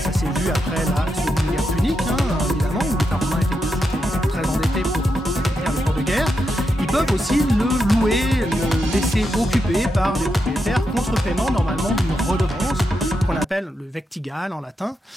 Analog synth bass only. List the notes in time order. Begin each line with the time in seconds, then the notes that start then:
0.05 F#1
0.25 F#1
0.35 F#1
0.46 F#1
0.66 F#1
0.76 F#1
0.86 F#1
1.07 F#1
1.17 F#1
1.27 F#1
1.48 A1
1.58 A1
1.68 A1
1.89 E1
1.99 E1
2.09 E1
2.29 A1
2.40 A1
2.50 A1
2.70 F#1
2.80 F#1
2.91 F#1
3.11 F#2
3.21 F#1
3.31 F#1
3.52 F#1
3.62 F#1
3.72 F#1
3.93 F#1
4.03 F#1
4.13 F#1
4.33 F#1
4.44 F#1
4.54 F#1
4.74 A1
4.84 A1
4.95 A1
5.15 F#1
5.25 F#1
5.35 F#1
5.56 F#1
5.66 F#1
5.76 F#1
5.97 F#1
6.07 F#1
6.17 F#1
6.38 F#2
6.48 F#1
6.58 F#1
6.78 F#1
6.89 F#1
6.99 F#1
7.19 F#1
7.29 F#1
7.40 F#1
7.60 F#1
7.70 F#1
7.80 F#1
8.01 A1
8.11 A1
8.21 A1
8.42 F#1
8.52 E1
8.62 E1
8.82 B1
8.93 B1
9.03 B1
9.23 F#1
9.33 F#1
9.44 F#1
9.64 F#2
9.74 F#1
9.84 F#1
10.05 F#1
10.15 F#1
10.25 F#1
10.46 F#1
10.56 F#1
10.66 F#1
10.86 F#1
10.97 F#1
11.07 F#1
11.27 A1
11.38 A1
11.48 A1
11.68 E1
11.78 E1
11.89 E1
12.09 A1
12.19 A1
12.29 A1
12.50 F#1
12.60 F#1
12.70 F#1
12.91 F#2
13.01 F#1
13.11 F#1
13.31 F#1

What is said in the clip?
Ça s'est vu après la Seconde Guerre punique, hein, évidemment, où l'État romain était, s'était très endetté pour euh, soutenir l'effort de guerre. Ils peuvent aussi le louer, le laisser occuper par des propriétaires contre paiement normalement d'une redevance qu'on appelle le vectigal en latin.